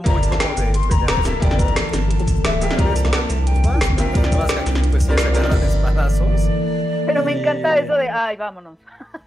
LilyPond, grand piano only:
\new Staff \with { instrumentName = "Grand piano" } { \time 4/4 \key g \dorian \tempo 4 = 176 <bes e' g' a' d''>2.~ <bes e' g' a' d''>8 <bes e' g' a' e''>8 | <bes e' g' a' d''>2.~ <bes e' g' a' d''>8 <bes e' g' a' e''>8 | <c' f' g' bes' d''>2.~ <c' f' g' bes' d''>8 <c' f' g' bes' e''>8 | <c' f' g' bes' d''>2~ <c' f' g' bes' d''>8. <c' f' g' bes' d''>8. <c' f' g' bes' d''>8 |
<bes e' g' a' d''>1~ | <bes e' g' a' d''>1 | }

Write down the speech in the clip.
muy como de pelea de secundaria, de qué puto, pues qué, qué me ves, órale, pues vas. Nada más que aquí pues sí se agarran espadazos. Pero me encanta eso de, ay, vámonos.